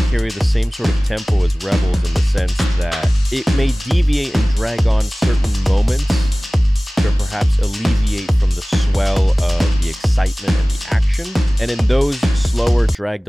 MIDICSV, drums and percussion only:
0, 0, Header, 1, 3, 480
1, 0, Start_track
1, 0, Tempo, 437956
1, 1405, Time_signature, 4, 2, 24, 8
1, 14192, End_track
2, 0, Start_track
2, 0, Title_t, "Shekere"
2, 81, Note_on_c, 9, 82, 34
2, 191, Note_off_c, 9, 82, 0
2, 328, Note_on_c, 9, 82, 74
2, 437, Note_off_c, 9, 82, 0
2, 445, Note_on_c, 9, 82, 58
2, 555, Note_off_c, 9, 82, 0
2, 561, Note_on_c, 9, 82, 35
2, 671, Note_off_c, 9, 82, 0
2, 799, Note_on_c, 9, 82, 66
2, 908, Note_off_c, 9, 82, 0
2, 927, Note_on_c, 9, 82, 61
2, 1037, Note_off_c, 9, 82, 0
2, 1052, Note_on_c, 9, 82, 32
2, 1162, Note_off_c, 9, 82, 0
2, 1293, Note_on_c, 9, 82, 74
2, 1399, Note_off_c, 9, 82, 0
2, 1399, Note_on_c, 9, 82, 53
2, 1508, Note_off_c, 9, 82, 0
2, 1529, Note_on_c, 9, 82, 36
2, 1639, Note_off_c, 9, 82, 0
2, 1757, Note_on_c, 9, 82, 71
2, 1866, Note_off_c, 9, 82, 0
2, 1883, Note_on_c, 9, 82, 54
2, 1993, Note_off_c, 9, 82, 0
2, 2001, Note_on_c, 9, 82, 33
2, 2111, Note_off_c, 9, 82, 0
2, 2248, Note_on_c, 9, 82, 69
2, 2358, Note_off_c, 9, 82, 0
2, 2368, Note_on_c, 9, 82, 61
2, 2478, Note_off_c, 9, 82, 0
2, 2484, Note_on_c, 9, 82, 37
2, 2594, Note_off_c, 9, 82, 0
2, 2718, Note_on_c, 9, 82, 69
2, 2828, Note_off_c, 9, 82, 0
2, 2847, Note_on_c, 9, 82, 56
2, 2957, Note_off_c, 9, 82, 0
2, 2964, Note_on_c, 9, 82, 36
2, 3073, Note_off_c, 9, 82, 0
2, 3199, Note_on_c, 9, 82, 65
2, 3309, Note_off_c, 9, 82, 0
2, 3320, Note_on_c, 9, 82, 59
2, 3429, Note_off_c, 9, 82, 0
2, 3446, Note_on_c, 9, 82, 39
2, 3556, Note_off_c, 9, 82, 0
2, 3681, Note_on_c, 9, 82, 73
2, 3791, Note_off_c, 9, 82, 0
2, 3809, Note_on_c, 9, 82, 62
2, 3919, Note_off_c, 9, 82, 0
2, 3924, Note_on_c, 9, 82, 37
2, 4034, Note_off_c, 9, 82, 0
2, 4165, Note_on_c, 9, 82, 78
2, 4274, Note_off_c, 9, 82, 0
2, 4276, Note_on_c, 9, 82, 57
2, 4385, Note_off_c, 9, 82, 0
2, 4402, Note_on_c, 9, 82, 37
2, 4511, Note_off_c, 9, 82, 0
2, 4649, Note_on_c, 9, 82, 70
2, 4759, Note_off_c, 9, 82, 0
2, 4764, Note_on_c, 9, 82, 57
2, 4874, Note_off_c, 9, 82, 0
2, 4882, Note_on_c, 9, 82, 37
2, 4992, Note_off_c, 9, 82, 0
2, 5122, Note_on_c, 9, 82, 67
2, 5232, Note_off_c, 9, 82, 0
2, 5247, Note_on_c, 9, 82, 67
2, 5356, Note_off_c, 9, 82, 0
2, 5368, Note_on_c, 9, 82, 36
2, 5477, Note_off_c, 9, 82, 0
2, 5604, Note_on_c, 9, 82, 74
2, 5714, Note_off_c, 9, 82, 0
2, 5721, Note_on_c, 9, 82, 61
2, 5830, Note_off_c, 9, 82, 0
2, 5843, Note_on_c, 9, 82, 40
2, 5953, Note_off_c, 9, 82, 0
2, 6074, Note_on_c, 9, 82, 85
2, 6183, Note_off_c, 9, 82, 0
2, 6200, Note_on_c, 9, 82, 60
2, 6309, Note_off_c, 9, 82, 0
2, 6324, Note_on_c, 9, 82, 39
2, 6433, Note_off_c, 9, 82, 0
2, 6562, Note_on_c, 9, 82, 72
2, 6672, Note_off_c, 9, 82, 0
2, 6684, Note_on_c, 9, 82, 60
2, 6793, Note_off_c, 9, 82, 0
2, 6795, Note_on_c, 9, 82, 37
2, 6905, Note_off_c, 9, 82, 0
2, 7049, Note_on_c, 9, 82, 79
2, 7158, Note_off_c, 9, 82, 0
2, 7161, Note_on_c, 9, 82, 69
2, 7271, Note_off_c, 9, 82, 0
2, 7282, Note_on_c, 9, 82, 38
2, 7391, Note_off_c, 9, 82, 0
2, 7524, Note_on_c, 9, 82, 74
2, 7634, Note_off_c, 9, 82, 0
2, 7648, Note_on_c, 9, 82, 59
2, 7756, Note_off_c, 9, 82, 0
2, 7756, Note_on_c, 9, 82, 41
2, 7866, Note_off_c, 9, 82, 0
2, 8012, Note_on_c, 9, 82, 78
2, 8122, Note_off_c, 9, 82, 0
2, 8124, Note_on_c, 9, 82, 63
2, 8234, Note_off_c, 9, 82, 0
2, 8244, Note_on_c, 9, 82, 41
2, 8354, Note_off_c, 9, 82, 0
2, 8478, Note_on_c, 9, 82, 78
2, 8588, Note_off_c, 9, 82, 0
2, 8606, Note_on_c, 9, 82, 56
2, 8716, Note_off_c, 9, 82, 0
2, 8717, Note_on_c, 9, 82, 41
2, 8826, Note_off_c, 9, 82, 0
2, 8959, Note_on_c, 9, 82, 75
2, 9069, Note_off_c, 9, 82, 0
2, 9080, Note_on_c, 9, 82, 56
2, 9189, Note_off_c, 9, 82, 0
2, 9203, Note_on_c, 9, 82, 38
2, 9313, Note_off_c, 9, 82, 0
2, 9439, Note_on_c, 9, 82, 79
2, 9549, Note_off_c, 9, 82, 0
2, 9560, Note_on_c, 9, 82, 61
2, 9669, Note_off_c, 9, 82, 0
2, 9675, Note_on_c, 9, 82, 38
2, 9785, Note_off_c, 9, 82, 0
2, 9927, Note_on_c, 9, 82, 80
2, 10037, Note_off_c, 9, 82, 0
2, 10046, Note_on_c, 9, 82, 60
2, 10155, Note_off_c, 9, 82, 0
2, 10167, Note_on_c, 9, 82, 38
2, 10277, Note_off_c, 9, 82, 0
2, 10402, Note_on_c, 9, 82, 83
2, 10511, Note_off_c, 9, 82, 0
2, 10529, Note_on_c, 9, 82, 66
2, 10639, Note_off_c, 9, 82, 0
2, 10647, Note_on_c, 9, 82, 37
2, 10757, Note_off_c, 9, 82, 0
2, 10886, Note_on_c, 9, 82, 79
2, 10996, Note_off_c, 9, 82, 0
2, 11006, Note_on_c, 9, 82, 56
2, 11116, Note_off_c, 9, 82, 0
2, 11127, Note_on_c, 9, 82, 34
2, 11237, Note_off_c, 9, 82, 0
2, 11366, Note_on_c, 9, 82, 78
2, 11476, Note_off_c, 9, 82, 0
2, 11486, Note_on_c, 9, 82, 65
2, 11596, Note_off_c, 9, 82, 0
2, 11600, Note_on_c, 9, 82, 39
2, 11710, Note_off_c, 9, 82, 0
2, 11843, Note_on_c, 9, 82, 77
2, 11953, Note_off_c, 9, 82, 0
2, 11968, Note_on_c, 9, 82, 60
2, 12077, Note_off_c, 9, 82, 0
2, 12077, Note_on_c, 9, 82, 38
2, 12187, Note_off_c, 9, 82, 0
2, 12328, Note_on_c, 9, 82, 74
2, 12437, Note_off_c, 9, 82, 0
2, 12451, Note_on_c, 9, 82, 59
2, 12561, Note_off_c, 9, 82, 0
2, 12566, Note_on_c, 9, 82, 40
2, 12676, Note_off_c, 9, 82, 0
2, 12807, Note_on_c, 9, 82, 79
2, 12917, Note_off_c, 9, 82, 0
2, 12923, Note_on_c, 9, 82, 62
2, 13033, Note_off_c, 9, 82, 0
2, 13040, Note_on_c, 9, 82, 34
2, 13149, Note_off_c, 9, 82, 0
2, 13286, Note_on_c, 9, 82, 80
2, 13396, Note_off_c, 9, 82, 0
2, 13396, Note_on_c, 9, 82, 57
2, 13506, Note_off_c, 9, 82, 0
2, 13522, Note_on_c, 9, 82, 35
2, 13632, Note_off_c, 9, 82, 0
2, 13776, Note_on_c, 9, 82, 75
2, 13885, Note_off_c, 9, 82, 0
2, 13890, Note_on_c, 9, 82, 61
2, 14000, Note_off_c, 9, 82, 0
2, 14012, Note_on_c, 9, 82, 34
2, 14121, Note_off_c, 9, 82, 0
2, 14192, End_track
3, 0, Start_track
3, 0, Title_t, "Drums"
3, 206, Note_on_c, 9, 42, 84
3, 315, Note_off_c, 9, 42, 0
3, 326, Note_on_c, 9, 42, 59
3, 435, Note_off_c, 9, 42, 0
3, 445, Note_on_c, 9, 36, 100
3, 446, Note_on_c, 9, 42, 61
3, 555, Note_off_c, 9, 36, 0
3, 556, Note_off_c, 9, 42, 0
3, 686, Note_on_c, 9, 42, 82
3, 795, Note_off_c, 9, 42, 0
3, 806, Note_on_c, 9, 42, 67
3, 916, Note_off_c, 9, 42, 0
3, 925, Note_on_c, 9, 36, 104
3, 925, Note_on_c, 9, 38, 103
3, 925, Note_on_c, 9, 42, 59
3, 1035, Note_off_c, 9, 36, 0
3, 1035, Note_off_c, 9, 38, 0
3, 1035, Note_off_c, 9, 42, 0
3, 1165, Note_on_c, 9, 42, 83
3, 1275, Note_off_c, 9, 42, 0
3, 1285, Note_on_c, 9, 42, 67
3, 1395, Note_off_c, 9, 42, 0
3, 1405, Note_on_c, 9, 36, 102
3, 1405, Note_on_c, 9, 42, 61
3, 1515, Note_off_c, 9, 36, 0
3, 1515, Note_off_c, 9, 42, 0
3, 1644, Note_on_c, 9, 42, 86
3, 1754, Note_off_c, 9, 42, 0
3, 1765, Note_on_c, 9, 42, 65
3, 1874, Note_off_c, 9, 42, 0
3, 1884, Note_on_c, 9, 36, 109
3, 1885, Note_on_c, 9, 38, 114
3, 1885, Note_on_c, 9, 42, 62
3, 1994, Note_off_c, 9, 36, 0
3, 1995, Note_off_c, 9, 38, 0
3, 1995, Note_off_c, 9, 42, 0
3, 2124, Note_on_c, 9, 36, 57
3, 2125, Note_on_c, 9, 38, 34
3, 2125, Note_on_c, 9, 42, 88
3, 2234, Note_off_c, 9, 36, 0
3, 2235, Note_off_c, 9, 38, 0
3, 2235, Note_off_c, 9, 42, 0
3, 2244, Note_on_c, 9, 42, 65
3, 2354, Note_off_c, 9, 42, 0
3, 2365, Note_on_c, 9, 36, 99
3, 2365, Note_on_c, 9, 42, 64
3, 2474, Note_off_c, 9, 36, 0
3, 2474, Note_off_c, 9, 42, 0
3, 2604, Note_on_c, 9, 42, 89
3, 2605, Note_on_c, 9, 36, 55
3, 2714, Note_off_c, 9, 36, 0
3, 2714, Note_off_c, 9, 42, 0
3, 2723, Note_on_c, 9, 42, 64
3, 2833, Note_off_c, 9, 42, 0
3, 2845, Note_on_c, 9, 36, 108
3, 2845, Note_on_c, 9, 38, 111
3, 2845, Note_on_c, 9, 39, 100
3, 2845, Note_on_c, 9, 42, 61
3, 2954, Note_off_c, 9, 36, 0
3, 2954, Note_off_c, 9, 38, 0
3, 2954, Note_off_c, 9, 39, 0
3, 2954, Note_off_c, 9, 42, 0
3, 3084, Note_on_c, 9, 42, 86
3, 3194, Note_off_c, 9, 42, 0
3, 3204, Note_on_c, 9, 39, 77
3, 3204, Note_on_c, 9, 42, 66
3, 3314, Note_off_c, 9, 39, 0
3, 3314, Note_off_c, 9, 42, 0
3, 3324, Note_on_c, 9, 36, 115
3, 3325, Note_on_c, 9, 42, 60
3, 3325, Note_on_c, 9, 49, 67
3, 3434, Note_off_c, 9, 36, 0
3, 3434, Note_off_c, 9, 42, 0
3, 3434, Note_off_c, 9, 49, 0
3, 3564, Note_on_c, 9, 46, 98
3, 3674, Note_off_c, 9, 46, 0
3, 3685, Note_on_c, 9, 42, 65
3, 3794, Note_off_c, 9, 42, 0
3, 3804, Note_on_c, 9, 36, 104
3, 3805, Note_on_c, 9, 38, 115
3, 3805, Note_on_c, 9, 42, 66
3, 3913, Note_off_c, 9, 36, 0
3, 3914, Note_off_c, 9, 38, 0
3, 3914, Note_off_c, 9, 42, 0
3, 4044, Note_on_c, 9, 46, 95
3, 4154, Note_off_c, 9, 46, 0
3, 4165, Note_on_c, 9, 42, 65
3, 4274, Note_off_c, 9, 42, 0
3, 4284, Note_on_c, 9, 36, 114
3, 4284, Note_on_c, 9, 42, 66
3, 4393, Note_off_c, 9, 36, 0
3, 4394, Note_off_c, 9, 42, 0
3, 4524, Note_on_c, 9, 46, 100
3, 4634, Note_off_c, 9, 46, 0
3, 4644, Note_on_c, 9, 42, 65
3, 4754, Note_off_c, 9, 42, 0
3, 4764, Note_on_c, 9, 36, 112
3, 4765, Note_on_c, 9, 38, 111
3, 4765, Note_on_c, 9, 42, 59
3, 4873, Note_off_c, 9, 36, 0
3, 4874, Note_off_c, 9, 38, 0
3, 4874, Note_off_c, 9, 42, 0
3, 5004, Note_on_c, 9, 46, 96
3, 5114, Note_off_c, 9, 46, 0
3, 5124, Note_on_c, 9, 42, 66
3, 5234, Note_off_c, 9, 42, 0
3, 5244, Note_on_c, 9, 36, 119
3, 5244, Note_on_c, 9, 42, 61
3, 5354, Note_off_c, 9, 36, 0
3, 5354, Note_off_c, 9, 42, 0
3, 5484, Note_on_c, 9, 46, 104
3, 5594, Note_off_c, 9, 46, 0
3, 5604, Note_on_c, 9, 42, 67
3, 5714, Note_off_c, 9, 42, 0
3, 5724, Note_on_c, 9, 36, 116
3, 5725, Note_on_c, 9, 38, 116
3, 5725, Note_on_c, 9, 42, 62
3, 5834, Note_off_c, 9, 36, 0
3, 5835, Note_off_c, 9, 38, 0
3, 5835, Note_off_c, 9, 42, 0
3, 5964, Note_on_c, 9, 36, 64
3, 5965, Note_on_c, 9, 46, 97
3, 6074, Note_off_c, 9, 36, 0
3, 6074, Note_off_c, 9, 46, 0
3, 6084, Note_on_c, 9, 42, 61
3, 6194, Note_off_c, 9, 42, 0
3, 6204, Note_on_c, 9, 36, 113
3, 6205, Note_on_c, 9, 42, 63
3, 6314, Note_off_c, 9, 36, 0
3, 6315, Note_off_c, 9, 42, 0
3, 6444, Note_on_c, 9, 36, 58
3, 6445, Note_on_c, 9, 46, 100
3, 6554, Note_off_c, 9, 36, 0
3, 6555, Note_off_c, 9, 46, 0
3, 6565, Note_on_c, 9, 42, 64
3, 6675, Note_off_c, 9, 42, 0
3, 6684, Note_on_c, 9, 36, 113
3, 6685, Note_on_c, 9, 38, 119
3, 6685, Note_on_c, 9, 42, 63
3, 6794, Note_off_c, 9, 36, 0
3, 6795, Note_off_c, 9, 38, 0
3, 6795, Note_off_c, 9, 42, 0
3, 6925, Note_on_c, 9, 46, 98
3, 7034, Note_off_c, 9, 46, 0
3, 7044, Note_on_c, 9, 42, 66
3, 7154, Note_off_c, 9, 42, 0
3, 7164, Note_on_c, 9, 36, 122
3, 7164, Note_on_c, 9, 42, 56
3, 7274, Note_off_c, 9, 36, 0
3, 7274, Note_off_c, 9, 42, 0
3, 7404, Note_on_c, 9, 46, 97
3, 7514, Note_off_c, 9, 46, 0
3, 7524, Note_on_c, 9, 42, 63
3, 7634, Note_off_c, 9, 42, 0
3, 7644, Note_on_c, 9, 36, 115
3, 7645, Note_on_c, 9, 38, 120
3, 7645, Note_on_c, 9, 42, 61
3, 7753, Note_off_c, 9, 36, 0
3, 7755, Note_off_c, 9, 38, 0
3, 7755, Note_off_c, 9, 42, 0
3, 7885, Note_on_c, 9, 46, 104
3, 7995, Note_off_c, 9, 46, 0
3, 8005, Note_on_c, 9, 42, 60
3, 8114, Note_off_c, 9, 42, 0
3, 8124, Note_on_c, 9, 36, 115
3, 8124, Note_on_c, 9, 42, 60
3, 8233, Note_off_c, 9, 36, 0
3, 8234, Note_off_c, 9, 42, 0
3, 8364, Note_on_c, 9, 46, 100
3, 8474, Note_off_c, 9, 46, 0
3, 8484, Note_on_c, 9, 42, 61
3, 8594, Note_off_c, 9, 42, 0
3, 8603, Note_on_c, 9, 38, 114
3, 8603, Note_on_c, 9, 42, 59
3, 8604, Note_on_c, 9, 36, 117
3, 8713, Note_off_c, 9, 36, 0
3, 8713, Note_off_c, 9, 38, 0
3, 8713, Note_off_c, 9, 42, 0
3, 8843, Note_on_c, 9, 46, 107
3, 8952, Note_off_c, 9, 46, 0
3, 8963, Note_on_c, 9, 42, 59
3, 9073, Note_off_c, 9, 42, 0
3, 9083, Note_on_c, 9, 36, 115
3, 9083, Note_on_c, 9, 42, 56
3, 9193, Note_off_c, 9, 36, 0
3, 9193, Note_off_c, 9, 42, 0
3, 9324, Note_on_c, 9, 46, 96
3, 9433, Note_off_c, 9, 46, 0
3, 9445, Note_on_c, 9, 42, 60
3, 9554, Note_off_c, 9, 42, 0
3, 9564, Note_on_c, 9, 36, 114
3, 9564, Note_on_c, 9, 38, 112
3, 9564, Note_on_c, 9, 42, 59
3, 9673, Note_off_c, 9, 36, 0
3, 9674, Note_off_c, 9, 38, 0
3, 9674, Note_off_c, 9, 42, 0
3, 9804, Note_on_c, 9, 36, 61
3, 9805, Note_on_c, 9, 46, 99
3, 9913, Note_off_c, 9, 36, 0
3, 9914, Note_off_c, 9, 46, 0
3, 9924, Note_on_c, 9, 42, 62
3, 10034, Note_off_c, 9, 42, 0
3, 10044, Note_on_c, 9, 36, 115
3, 10045, Note_on_c, 9, 42, 58
3, 10153, Note_off_c, 9, 36, 0
3, 10155, Note_off_c, 9, 42, 0
3, 10284, Note_on_c, 9, 36, 61
3, 10285, Note_on_c, 9, 46, 93
3, 10393, Note_off_c, 9, 36, 0
3, 10394, Note_off_c, 9, 46, 0
3, 10405, Note_on_c, 9, 42, 61
3, 10514, Note_off_c, 9, 42, 0
3, 10524, Note_on_c, 9, 36, 110
3, 10525, Note_on_c, 9, 38, 108
3, 10525, Note_on_c, 9, 42, 58
3, 10634, Note_off_c, 9, 36, 0
3, 10635, Note_off_c, 9, 38, 0
3, 10635, Note_off_c, 9, 42, 0
3, 10765, Note_on_c, 9, 46, 99
3, 10875, Note_off_c, 9, 46, 0
3, 10886, Note_on_c, 9, 42, 61
3, 10995, Note_off_c, 9, 42, 0
3, 11004, Note_on_c, 9, 36, 111
3, 11006, Note_on_c, 9, 42, 55
3, 11114, Note_off_c, 9, 36, 0
3, 11116, Note_off_c, 9, 42, 0
3, 11245, Note_on_c, 9, 46, 96
3, 11355, Note_off_c, 9, 46, 0
3, 11366, Note_on_c, 9, 42, 61
3, 11475, Note_off_c, 9, 42, 0
3, 11484, Note_on_c, 9, 36, 114
3, 11485, Note_on_c, 9, 38, 108
3, 11485, Note_on_c, 9, 42, 59
3, 11594, Note_off_c, 9, 36, 0
3, 11595, Note_off_c, 9, 38, 0
3, 11595, Note_off_c, 9, 42, 0
3, 11724, Note_on_c, 9, 46, 97
3, 11834, Note_off_c, 9, 46, 0
3, 11845, Note_on_c, 9, 42, 60
3, 11955, Note_off_c, 9, 42, 0
3, 11964, Note_on_c, 9, 36, 110
3, 11965, Note_on_c, 9, 42, 59
3, 12074, Note_off_c, 9, 36, 0
3, 12075, Note_off_c, 9, 42, 0
3, 12205, Note_on_c, 9, 46, 96
3, 12315, Note_off_c, 9, 46, 0
3, 12325, Note_on_c, 9, 42, 59
3, 12434, Note_off_c, 9, 42, 0
3, 12444, Note_on_c, 9, 36, 117
3, 12445, Note_on_c, 9, 38, 107
3, 12445, Note_on_c, 9, 42, 61
3, 12554, Note_off_c, 9, 36, 0
3, 12555, Note_off_c, 9, 38, 0
3, 12555, Note_off_c, 9, 42, 0
3, 12684, Note_on_c, 9, 46, 100
3, 12794, Note_off_c, 9, 46, 0
3, 12805, Note_on_c, 9, 42, 61
3, 12915, Note_off_c, 9, 42, 0
3, 12924, Note_on_c, 9, 36, 110
3, 12924, Note_on_c, 9, 42, 60
3, 13034, Note_off_c, 9, 36, 0
3, 13034, Note_off_c, 9, 42, 0
3, 13164, Note_on_c, 9, 46, 91
3, 13274, Note_off_c, 9, 46, 0
3, 13285, Note_on_c, 9, 42, 65
3, 13395, Note_off_c, 9, 42, 0
3, 13404, Note_on_c, 9, 36, 106
3, 13406, Note_on_c, 9, 38, 108
3, 13406, Note_on_c, 9, 42, 60
3, 13514, Note_off_c, 9, 36, 0
3, 13515, Note_off_c, 9, 38, 0
3, 13515, Note_off_c, 9, 42, 0
3, 13644, Note_on_c, 9, 36, 57
3, 13645, Note_on_c, 9, 46, 90
3, 13753, Note_off_c, 9, 36, 0
3, 13754, Note_off_c, 9, 46, 0
3, 13765, Note_on_c, 9, 42, 61
3, 13874, Note_off_c, 9, 42, 0
3, 13884, Note_on_c, 9, 36, 114
3, 13886, Note_on_c, 9, 42, 64
3, 13994, Note_off_c, 9, 36, 0
3, 13995, Note_off_c, 9, 42, 0
3, 14124, Note_on_c, 9, 36, 56
3, 14124, Note_on_c, 9, 46, 92
3, 14192, Note_off_c, 9, 36, 0
3, 14192, Note_off_c, 9, 46, 0
3, 14192, End_track
0, 0, End_of_file